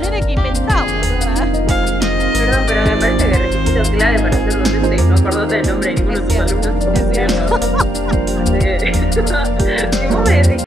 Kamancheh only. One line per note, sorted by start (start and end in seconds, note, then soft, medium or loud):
0.00 0.33 A#4 loud
0.37 0.51 G4 loud
0.70 1.31 G#4 loud
1.69 1.99 F5 loud
2.02 2.69 D#5 loud
2.68 3.33 D5 loud
3.33 4.00 C5 loud
3.99 5.31 G#4 medium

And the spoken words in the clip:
nenes que inventás, boluda. Perdón, pero me parece que el requisito clave para ser docente es no acordarte el nombre de ninguno de tus alumnos y confundirlos. Así que, si vos me decís